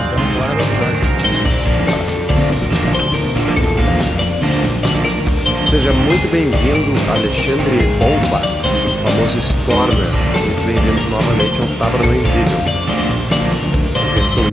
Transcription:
Already playing: D#2 G#2 G#3 F4 G#4 D5
0.00 C4
0.16 C2 D#3 G#3 C4 D#4 F4 C5, closed hi-hat
0.30 G#4
0.39 G#1 G#2 A#3, muted overdriven electric guitar stroke, closed hi-hat
0.52 C4
0.59 D#3 G#3 C4 D#4 D5, snare, closed hi-hat
0.71 G#1
0.81 D2 D4 A#4, muted overdriven electric guitar stroke, closed hi-hat
0.94 F4
1.02 C2 G#2 A#4, muted overdriven electric guitar stroke, kick, snare
1.17 snare
1.23 A#1 D#3 G#3 C4 D#4 C5
1.32 snare
1.45 A#1 D5, muted overdriven electric guitar stroke, kick, crash
1.65 D3 F3 A#3 D4, kick, ride
1.75 F2
1.86 A4, muted overdriven electric guitar stroke, snare, ride
1.96 F2
2.08 muted overdriven electric guitar stroke, snare, ride
2.29 D2 D3 F3 A#3 D4 D5, kick, ride
2.49 A#1 A#4, muted overdriven electric guitar stroke, ride
2.71 D3 F3 A#3 D4, snare, ride
2.82 A#1
2.93 C5, muted overdriven electric guitar stroke, snare, ride
3.02 D2
3.14 A#4, muted overdriven electric guitar stroke, ride
3.35 A#1 D3 F3 A#3 D4, snare, ride
3.56 A#1 A4, muted overdriven electric guitar stroke, kick, ride
3.77 D3 F3 A#3 D4 F5, kick, snare, ride
3.88 F2
4.00 muted overdriven electric guitar stroke, snare, ride
4.09 F2
4.19 D5, muted overdriven electric guitar stroke, ride
4.41 D2 D3 F3 A#3 D4 C5, snare, ride
4.62 A#1, muted overdriven electric guitar stroke, snare, ride
4.83 D3 F3 A#3 D4 D5, snare, ride
4.94 A#1
5.04 A#4, muted overdriven electric guitar stroke, snare, ride
5.14 D2
5.27 muted overdriven electric guitar stroke, kick, ride
5.46 A#1 D3 F3 A#3 D4 C5, ride
5.66 G#1 C5, muted overdriven electric guitar stroke, kick, crash
5.89 D#3 G#3 C4 D#4, kick, ride
5.99 D#2
6.10 G#4, muted overdriven electric guitar stroke, snare, ride
6.21 D#2
6.32 muted overdriven electric guitar stroke, ride
6.53 C2 D#3 G#3 C4 D#4 D5, kick, snare, ride
6.73 G#1 A#4, muted overdriven electric guitar stroke, ride
6.95 D#3 G#3 C4 D#4, snare, ride
7.06 G#1
7.16 C5, muted overdriven electric guitar stroke, ride
7.26 C2
7.37 A#4, muted overdriven electric guitar stroke, snare, ride
7.58 G#1 D#3 G#3 C4 D#4, ride
7.80 G#1 G#4, muted overdriven electric guitar stroke, kick, ride
8.01 D#3 G#3 C4 D#4 F5, kick, ride
8.11 D#2
8.22 muted overdriven electric guitar stroke, snare, ride
8.33 D#2
8.43 D5, muted overdriven electric guitar stroke, snare, ride
8.64 C2 D#3 G#3 C4 D#4 C5, snare, ride
8.86 G#1, muted overdriven electric guitar stroke, snare, ride
9.06 D#3 G#3 C4 D#4 D5, snare, ride
9.18 G#1
9.28 A#4, muted overdriven electric guitar stroke, ride
9.38 C2
9.49 muted overdriven electric guitar stroke, kick, ride
9.70 F2 D#3 G#3 C4 D#4 C5, ride
9.91 A#1 D5, muted overdriven electric guitar stroke, kick, crash
10.13 D3 F3 A#3 D4, kick, ride
10.23 F2
10.34 A4, muted overdriven electric guitar stroke, snare, ride
10.46 F2
10.57 muted overdriven electric guitar stroke, snare, ride
10.77 D2 D3 F3 A#3 D4 D5, kick, ride
10.97 A#1 A#4, muted overdriven electric guitar stroke, ride
11.20 D3 F3 A#3 D4, snare, ride
11.29 A#1
11.40 C5, muted overdriven electric guitar stroke, ride
11.51 D2
11.62 A#4, muted overdriven electric guitar stroke, ride
11.82 A#1 D3 F3 A#3 D4, ride
12.03 A#1 A4, muted overdriven electric guitar stroke, kick, ride
12.25 D3 F3 A#3 D4 F5, kick, ride
12.35 F2
12.46 muted overdriven electric guitar stroke, snare, ride
12.57 F2
12.66 D5, muted overdriven electric guitar stroke, ride
12.88 D2 D3 F3 A#3 D4 C5, ride
13.09 A#1, muted overdriven electric guitar stroke, ride
13.30 D3 F3 A#3 D4 D5, snare, ride
13.41 A#1
13.52 A#4, muted overdriven electric guitar stroke, snare, ride
13.62 D2
13.73 muted overdriven electric guitar stroke, kick, ride
13.95 A#1 D3 F3 A#3 D4 C5, ride
14.16 G#1 C5, muted overdriven electric guitar stroke, kick, crash
14.37 D#3 G#3 C4 D#4, kick, ride
14.47 D#2

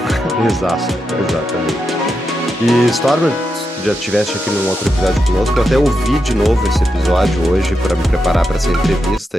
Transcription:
Already playing: G#3 D#4 F#4 B4 A#5, riser
0.08 B2 F#3 B3 C#4 D#4 F#4 A#4 C#5 D#5 F#5, kick, snare, closed hi-hat
0.20 B5
0.30 B5, closed hi-hat
0.40 B3 D#4 F#4 A#4 C#5 G#5
0.49 G#5, kick, snare, closed hi-hat
0.69 F#5, closed hi-hat
0.80 F#5
0.89 kick, snare, closed hi-hat
1.08 B2 A#3 D#4 C#5, closed hi-hat
1.28 B2 D#4 A#4 C#5, kick, snare, closed hi-hat
1.49 closed hi-hat
1.67 E2 E3 B3 C#4 E4 F#4 G#4 C#5 F#5, kick, snare, closed hi-hat
1.79 F#5
1.89 F#5, snare, closed hi-hat
1.99 B3 E4 F#4 G#4 C#5 B5
2.08 kick, snare, closed hi-hat
2.28 C#6, snare, closed hi-hat
2.39 C#6
2.48 kick, snare, closed hi-hat
2.67 E3 C#4 F#4 G#4 B5, snare, closed hi-hat
2.87 E3 C#4 D#4 B4 G#5, kick, snare, closed hi-hat
3.08 snare, closed hi-hat
3.26 E3 C#4 D#4 B4
4.26 E3 C#4 D#4 A#4
4.46 E3 C#4 D#4 A#4, high tom
4.57 high tom
4.67 mid tom
4.77 mid tom
4.87 G#1 B3 D#4 F#4 G#4 D#5, kick, closed hi-hat, crash, impact
4.97 B4 F#5
5.06 F#4 F#5, closed hi-hat
5.17 G#1 B3 D#4 F#4 G#4 D#5 B5, kick
5.26 F#4, closed hi-hat
5.37 F#5
5.46 F#4 C#6, closed hi-hat
5.56 G#5 C#6, high woodblock
5.66 F#4, snare, closed hi-hat
5.76 B4
5.86 F#4 C#6, closed hi-hat
5.96 D#5
6.06 F#4, closed hi-hat
6.16 F#5
6.26 F#4, closed hi-hat
6.31 closed hi-hat
6.36 G#5
6.46 B1 B3 D#4 F#4 A#4 F#5, kick, closed hi-hat
6.56 B4 B5
6.65 F#4 B5, closed hi-hat
6.76 B1 B3 D#4 F#4 A#4 C#5 G#5, kick
6.85 F#4 G#5, closed hi-hat
6.96 D#5
7.05 F#4 F#5, closed hi-hat
7.15 F#5
7.25 F#4, snare, closed hi-hat
7.35 B4
7.45 F#4, closed hi-hat
7.55 C#5
7.65 F#4, closed hi-hat
7.75 D#5
7.85 F#4, closed hi-hat
7.90 closed hi-hat
7.95 F#5
8.05 E1 B3 E4 F#4 G#4 C#5, kick, closed hi-hat
8.15 B4 F#5
8.24 F#4 F#5, closed hi-hat
8.34 E1 B3 E4 F#4 G#4 C#5 B5, kick
8.44 F#4, closed hi-hat
8.55 E5
8.64 F#4 C#6, closed hi-hat
8.74 F#5 C#6, high woodblock
8.84 F#4, snare, closed hi-hat
8.94 B4
9.04 F#4 B5, closed hi-hat
9.14 C#5

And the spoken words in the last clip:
Exato, exatamente. E Stormer, já estiveste aqui num outro episódio conosco, eu até ouvi de novo esse episódio hoje para me preparar para essa entrevista